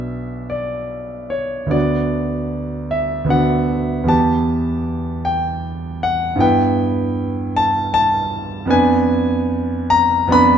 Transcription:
Already playing: B1 B3 D4 F#4 E5
0.50 D5
1.30 C#5
1.66 D2 B3 D4
1.71 F#4 D5
2.91 E5
3.24 D2 B3
3.29 D4 F#4 F#5
4.04 E2 B3 G4
4.08 B4 A5
5.25 G5
6.03 F#5
6.36 G2 B3 E4
6.40 B4 G5
7.56 A5
7.94 A5
8.66 F2 B3 D4
8.70 B4 G#5
9.90 A#5
10.27 F2 B3 D4
10.32 B4 B5

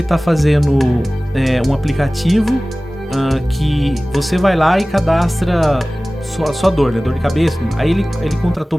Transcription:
Already playing: G1 G3 F4 G4 A4 B4 G5
0.39 D2
0.63 closed hi-hat
0.81 cross-stick, closed hi-hat
1.04 G1, closed hi-hat
1.46 closed hi-hat
1.64 G1, closed hi-hat
1.88 closed hi-hat
2.30 closed hi-hat
2.48 cross-stick, closed hi-hat
2.71 closed hi-hat
3.13 closed hi-hat
3.31 B1, kick, closed hi-hat
3.55 closed hi-hat
3.97 closed hi-hat
4.14 cross-stick, closed hi-hat
4.38 closed hi-hat
4.80 closed hi-hat
4.97 A1 A3, closed hi-hat
5.21 E4, closed hi-hat
5.63 closed hi-hat
5.67 C5
5.81 cross-stick, closed hi-hat
6.05 closed hi-hat
6.46 closed hi-hat
6.64 kick, closed hi-hat
7.05 E1
7.30 closed hi-hat
7.48 cross-stick, closed hi-hat
7.71 A1, closed hi-hat
8.13 closed hi-hat
8.30 A1, closed hi-hat

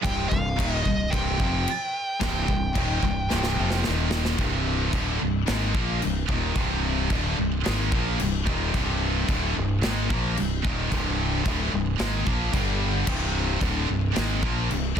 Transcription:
0.03 C1 C2 G2 C3 G5, kick, crash
0.29 C1 C2 G2 F5, kick
0.59 D#1 D#2 A#2 D#3, kick, crash
0.74 D#5
0.83 C1 C2 D#5, kick
0.87 G2
1.10 C1 C2 G2 G5, kick, crash
1.15 C3
1.39 F1 F2 C3 F3, kick
1.68 crash
2.21 C1 C2 G2 C3, kick, snare, crash
2.48 C1 C2 G2, kick
2.75 D#1 D#2 A#2 D#3, kick, crash
3.03 C1 C2 G2, kick
3.30 C1 C2 G2 C3, snare
3.44 snare
3.59 F1 F2 C3 F3
3.70 snare
3.84 D#1 D#2 A#2 D#3, snare
4.11 snare
4.25 snare
4.38 C1 C2 G2 C3, kick, china
4.92 D1 D2 A2 D3, kick, china
5.19 C1 C2 G2
5.47 G#1 G#2 D#3 G#3, snare, china
5.74 A#1 A#2 F3 A#3, kick
6.01 C1 C2 G2, china
6.27 D#1 D#2 A#2 D#3, kick
6.55 C1 C2 G2 C3, kick, china
7.10 D1 D2 A2 D3, kick, china
7.37 C1 C2 G2
7.63 G#2 D#3 G#3, snare, china
7.68 G#1
7.90 A#1 A#2 F3 A#3, kick
8.19 C1 C2 G2, china
8.46 D#1 D#2 A#2 D#3, kick
8.73 C1 C2 G2 C3, kick, china
9.28 D1 D2 A2 D3, kick, china
9.55 C1 C2 G2
9.81 G#1 G#2 D#3 G#3, snare, china
10.08 A#1 A#2 F3 A#3, kick
10.34 C2 G2, china
10.38 C1 C2
10.62 D#1 D#2 A#2 D#3, kick
10.89 C1 C2 G2 C3, kick, china
11.43 D1 D2 A2 D3, kick, china
11.72 C1 C2 G2
11.98 G#1 G#2 D#3 G#3, snare, china
12.26 A#1 A#2 F3 A#3, kick
12.51 G1 G2 D3 G3, kick, china
13.06 C1 C2 G2 C3, kick, china, crash
13.60 D1 D2 A2 D3, kick, china
13.86 C1 C2 G2
14.14 G#1 G#2 D#3 G#3, snare, china
14.41 A#1 A#2 F3 A#3, kick
14.69 C1 C2 G2, china
14.95 D#2

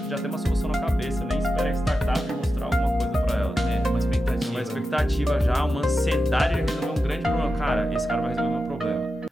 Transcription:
Already playing: F3 G#3 C4 G#4
0.03 shaker
0.17 F3 G#3 C4 G#4, closed hi-hat, shaker
0.32 shaker
0.45 F1 F3 G#3 A#3 C4 G#4, kick, closed hi-hat, shaker
0.60 shaker
0.74 F5, closed hi-hat, shaker
0.88 G1 F3 G#3 C4 G#4, kick, shaker
1.02 closed hi-hat, shaker
1.17 shaker
1.30 F1 F3 G#3 C4 G#4 D#5, closed hi-hat
1.45 F5, shaker
1.58 F3 G#3 C4 G#4 C5, closed hi-hat, shaker
1.73 shaker
1.87 D#5, kick, snare, closed hi-hat
2.01 F3 G#3 C4 G#4, kick, cross-stick, shaker
2.15 snare, closed hi-hat, high timbale, shaker
2.29 high timbale, shaker
2.43 F3 G#3 C4 G#4, kick, closed hi-hat, shaker
2.58 shaker
2.72 A#1 F3 A#3 C4 A#4 F5, kick, closed hi-hat, shaker
2.86 shaker
3.00 closed hi-hat, shaker
3.14 C2 F3 A#3 C4 A#4 D#5, kick, shaker
3.29 closed hi-hat, shaker
3.43 shaker
3.56 A#1 F3 A#3 C4 A#4 F5, snare, closed hi-hat
3.71 shaker
3.85 F3 A#3 C4 A#4 C5, closed hi-hat, shaker
3.99 shaker
4.13 kick, closed hi-hat
4.27 F3 A#3 C4 A#4, cross-stick, shaker
4.41 snare, closed hi-hat, shaker
4.56 shaker
4.70 F3 A#3 C4 A#4, closed hi-hat, shaker
4.84 shaker
4.98 C2 E3 C4 D4 G4, kick, closed hi-hat, shaker
5.13 shaker
5.27 D5, closed hi-hat, shaker
5.41 D2 E3 C4 D4 G4, kick, shaker
5.55 closed hi-hat, shaker
5.69 shaker
5.83 C2 E3 C4 D4 G4 C5, closed hi-hat
5.97 A#4, shaker
6.11 E3 C4 D4 G4 C5, closed hi-hat, shaker
6.26 closed hi-hat, shaker
6.40 E5, kick, snare, closed hi-hat, high timbale
6.54 E3 C4 D4 G4, kick, cross-stick, shaker
6.68 C5, snare, closed hi-hat, shaker
6.82 closed hi-hat, high timbale, shaker
6.96 E3 C4 D4 G4, kick, closed hi-hat, shaker
7.11 shaker
7.25 F3 A#3 D#4 A#4 F5, impact
7.67 F3 A#3 D#4 A#4 D#5
7.95 D#5
8.09 F3 A#3 D#4 A#4 F5
8.38 F3 A#3 D#4 A#4 F5
8.80 F3 A#3 D#4 A#4 D#5
9.23 F3 A#3 D#4 A#4

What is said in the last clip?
que já tem uma solução na cabeça, nem espera a startup mostrar alguma coisa para ela. É, uma expectativa. Uma expectativa já, uma ansiedade de resolver um grande problema. Cara, esse cara vai resolver meu problema.